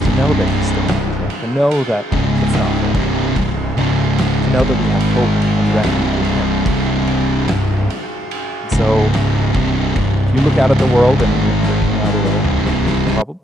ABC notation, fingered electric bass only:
X:1
M:4/4
L:1/8
Q:1/4=73
K:Cm
V:1 name="Fingered electric bass" clef=bass
C,,,2 C,,, z2 _D,,,2 C,,, | C,,, _D,,,2 A,,,3 C,,,2 | C,,,2 C,,, z2 _D,,,2 C,,, | C,,, _D,,,2 A,,,3 C,,,2 |]